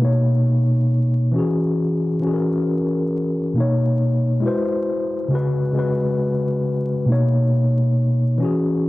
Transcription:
tine electric piano
Already playing: B2
0.00 A#3 D#4
0.05 C#5
1.32 E3 C#4
1.36 F#4 G#4
2.20 E3 C#4
2.24 F#4 G#4
2.33 A#4
3.54 B2 A#3
3.58 D#4 C#5
4.40 G#3 E4 F#4
4.46 B4 C5
5.28 C#3 G#3
5.33 F#4 B4
5.72 C#3 G#3
5.77 F#4 B4
7.05 B2 A#3
7.10 D#4 C#5
8.38 E3 C#4
8.42 F#4 G#4

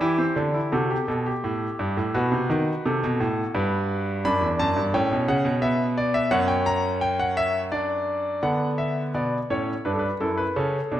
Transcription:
grand piano
0.00 E3 E4 G4
0.18 C4
0.36 D3 D4
0.54 E4
0.72 C3 F#4 A4
0.90 G4
1.08 B2 A4
1.26 G4
1.44 A2
1.79 G2
1.97 A2
2.14 B2 F#4 B4
2.32 C3
2.50 D#3
2.86 C3 A4
3.03 B2
3.20 A2
3.55 G2 B4
4.25 F#2 D4 B5
4.41 E2
4.59 F#2 A5
4.76 G2
4.94 A2 C#4 G5
5.11 B2
5.28 C#3 F#5
5.45 B2
5.62 B3 E5
5.98 D5
6.14 E5
6.31 F#2 C#4 F#5
6.48 G5
6.66 A#5
7.01 G5
7.19 F#5
7.37 E5
7.72 D4 D5
8.43 D3 B3 F#5
8.78 E5
9.14 B2 B3 D5
9.50 A2 C#4 C#5
9.85 G2 D4 B4
9.93 A4
9.99 B4
10.20 F#2 E4 A4
10.37 B4
10.56 C#3 C#4 A4
10.91 B2 D4

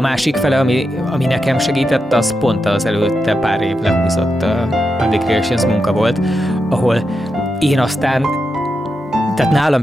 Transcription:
grand piano
Already playing: B2 C3 G3 B3 E4 C5
0.34 G2 D5
0.65 D3
0.96 F3
1.24 C4 E5
1.54 D4 F5
1.83 C4 D5
2.11 A2 C5
2.44 E3
2.73 C4
3.02 E4 C5
3.16 E5
3.31 G4 G5
3.45 G5
3.58 E4
3.85 F2 E5
4.16 C3
4.44 A3
4.72 C4 F5
5.00 E4 G5
5.28 C4 F5
5.58 F#2 D5
5.63 C5
5.70 D5
5.89 D3
6.18 F#3
6.48 A3
6.78 C4
7.08 A3
7.34 G2 F5
7.67 D3
7.98 C4
8.24 D4 C6
8.54 F4 B5
8.85 D4
9.13 A2 A5
9.41 E3 G5

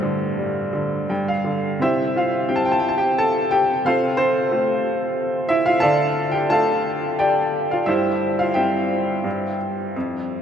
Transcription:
upright piano
Already playing: G2 A4 C5
0.03 D3
0.38 G3
0.73 D3
1.10 G2 G5
1.28 F5
1.44 D3
1.79 C3 E4 G4 C5 E5
2.16 F4 F5
2.48 C4 E4 G4 G5
2.56 A5
2.65 G5
2.72 A5
2.80 G5
2.88 A5
2.98 G4 G5
3.18 A4 A5
3.51 G4 G5
3.85 C3 F4 A4 C5 F5
4.17 C4 A4 C5
4.51 A3 C4 F4
5.49 E4 E5
5.66 F4 F5
5.80 D3 A4 D5 F5 A5
6.31 G4 G5
6.49 A3 D4 F4 A4 F5 A5
7.19 G4 D5 G5
7.71 F4 F5
7.86 G2 E4 G4 C5 E5
8.39 F4 F5
8.54 G3 C4 E4 G4 E5 G5
9.24 G2
9.96 F2

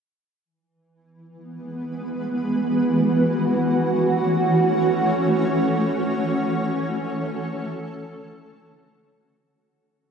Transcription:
ambient pad
0.45 E3
0.96 B3
1.17 B4
1.45 F#4
3.19 C#4
3.24 C#5
3.39 A3
5.98 A4
7.21 D3

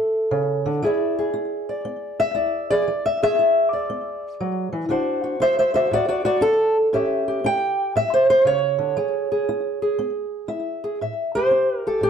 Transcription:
steel-string acoustic guitar
Already playing: A2 A4 E5
0.31 C#3
0.66 D3
0.82 E3 E4 G#4 D5 E5
1.19 G#4
1.34 E4
1.69 D5
1.85 B3
2.20 E5
2.35 E4 D5
2.70 G#4 D5
2.87 E3
3.06 E5
3.23 G#4 E5
3.39 E4
3.73 D5
3.90 B3
4.40 F#3
4.72 E3
4.89 D3 D4 F#4 C5 F#5
5.24 F#4
5.40 D4 C5 E5
5.59 C5 E5
5.74 F#4 C5 E5
5.91 A2 F#4 D5
6.08 F#4 D5
6.25 F#4 D5
6.41 D4 A4
6.93 A2 C#4 G4 E5
7.28 G4
7.44 C#4 G5
7.96 A2 E5
8.14 C5
8.30 C5
8.45 C#3 C#5
8.79 D3
8.97 E3 G#4
9.32 G#4
9.49 E4
9.82 G#4
9.99 B3
10.48 E4 E5
10.84 G#4
11.01 A2 E5
11.35 G4 C5
11.51 C#4
11.87 G4 A4
12.01 A2 G4

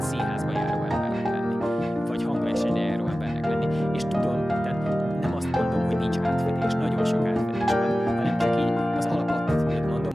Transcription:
felt piano
Already playing: F2 C3 D#3 G#3 G#4 C5 F5 G5
0.03 F4
0.20 G#3 G5
0.38 D#3
0.55 G#3 G#5
0.62 G5
0.68 D#3 G#5
0.91 A#2 D#5 G5 A#5
1.08 G3
1.25 G4 G5
1.43 A#3
1.60 A#2 F4 A#4 D5
1.78 F3
1.95 D4
2.14 A#3
2.33 D4 D#5
2.43 D5
2.51 A#3 C5
2.61 D5
2.69 F3
2.88 D4
3.07 D#2
3.26 A#2
3.44 G3 A#4 F5
3.62 D#3
3.80 G3
3.98 D#3
4.14 A#2 D#5
4.34 G4
4.50 G3 F5
4.71 D#3
4.86 G3 D#5
5.06 D#3
5.24 F2
5.42 C3
5.54 C5 G5
5.58 A3
5.75 F3
5.92 A3
6.10 F3
6.25 C3 F5
6.46 A4
6.62 A3 F5
6.82 F3
6.98 A3 D#5
7.19 F3
7.36 A#2
7.54 G3
7.61 G#5
7.68 G4 A#4 D5 G5
7.89 G3
8.07 A#2
8.24 F3
8.40 F4 A#4 D5 F5
8.58 D4
8.77 F4
8.93 D4
9.12 F3
9.28 F4 F5
9.47 D#2 G4 A#4 D#5
9.66 A#2
9.84 G3
10.04 D#3

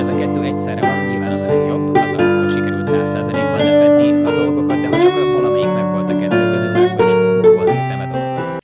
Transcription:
steel-string acoustic guitar
Already playing: G2 D3 B3 D4 F4
0.11 D3
0.82 G2 G4
1.27 D4
1.49 D3
1.95 G4
2.18 G2 F4
2.87 D3
3.34 C#4
3.56 D3 D4
4.01 B3
4.25 D3 A#4
4.70 G4
4.93 D3 F#4
5.38 D4
5.62 F#3
6.08 D4
6.16 E4
6.31 A2 F4
6.75 F#4
6.99 F#3 A#4
7.44 A4
7.67 C3 G4
8.14 C4
8.37 E3

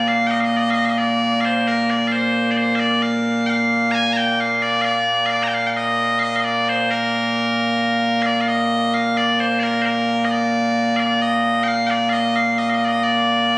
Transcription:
bagpipes
Already playing: A#2 A#3
0.08 F5
0.27 D#5 G5
0.40 F5
0.45 D#5
0.57 D5 D#5
0.71 D#5 F5
0.85 F5
0.90 D#5
0.98 D5
1.41 C5 F5
1.68 A#4
1.90 D5
2.08 F5
2.12 C5
2.51 D5
2.57 C5
2.75 F5
2.80 D5
3.02 F5
3.46 F5 G5
3.91 G#5 A#5
4.13 G5 A#5
4.40 F5
4.62 D5
4.82 D5 F5
5.26 D5 F5
5.43 A#5
5.48 G5
5.54 F5
5.67 F5 G5
5.77 D#5
6.19 D#5 F5
6.36 F5
6.40 D#5
6.44 D5
6.69 C5
6.91 A#4
8.22 D5 F5
8.41 F5
8.48 D#5
8.94 F5
9.17 D5
9.40 C5
9.59 A#4 D5
9.82 A#4 C5
10.25 D#5
10.31 D5
10.96 D5 F5
11.22 D#5
11.64 G5
11.68 F5
11.87 D5 G5
12.10 D#5 F5
12.36 F5
12.58 D#5
12.70 F5
12.74 D#5
12.85 D5 D#5
13.03 D5

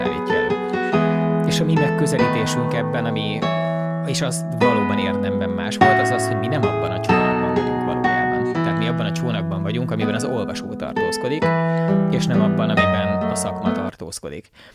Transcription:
nylon-string guitar
Already playing: F#3 B3
0.05 G#4
0.30 A4
0.50 G#4
0.73 F#4
0.92 E3 G#3 B3 G#4
1.76 A4
2.19 D#3 A3 B3 B4
3.42 E3 C#5
4.60 G#3 B3 B4
5.81 A2 A3 C#4 F#4
6.63 G#4
7.09 B2 F#3 D#4 A4
7.56 G#4
8.04 F#4
8.55 E3 E4
10.01 G#3 B3
10.96 A4
11.42 E3 B4
11.88 G3
12.34 G3 B3
12.77 F#2 D#5
13.21 A3
13.65 A3 B3

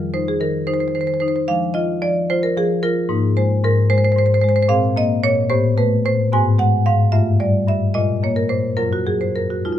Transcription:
marimba
Already playing: D#3 G3 F4 A#4
0.14 D#4 C5
0.28 G#4
0.40 D#3 A#4
0.67 D#4 C5
0.74 C5
0.80 C5
0.88 C5
0.95 D#3 C5
1.01 C5
1.07 C5
1.14 C5
1.20 D#4 C5
1.28 C5
1.36 C5
1.48 F3 G#3 D4 F5
1.74 F4 D#5
2.02 F3 D5
2.30 F4 C5
2.43 A#4
2.57 F3 G#4
2.83 F4 A#4
3.09 G#2 A#3 D#4
3.37 G#3 C5
3.64 G#2 A#4
3.90 G#3 C5
3.98 C5
4.05 C5
4.12 C5
4.16 G#2 C5
4.26 C5
4.34 C5
4.41 G#3 C5
4.49 C5
4.56 C5
4.63 C5
4.68 A#2 C4 G#4 F5
4.96 A#3 D#5
5.24 A#2 C#5
5.50 A2 B3 G4 C5
5.78 A3 B4
6.06 A2 C5
6.32 G#2 B3 F#4 G#5
6.58 G#3 F#5
6.86 G#2 F5
7.12 G2 A3 F4 E5
7.40 G3 D5
7.67 G2 E5
7.94 A#2 G#3 F4 D#5
8.23 A#3 C#5
8.36 A#4
8.49 A#2 C5
8.77 F#2 F#3 F4 A#4
8.93 F#4
9.06 F#3 G#4
9.21 C5
9.36 F#2 A#4
9.50 F#4
9.65 F2 G#3 D#4 F4
9.73 F4

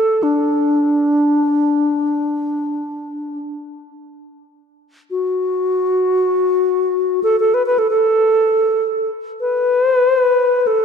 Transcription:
bass flute
Already playing: A4
0.23 D4
5.11 F#4
7.23 A4
7.40 A4
7.54 B4
7.66 B4
7.78 A4
7.90 A4
9.40 B4
9.83 C5
9.95 B4
10.07 C5
10.19 B4
10.67 A4

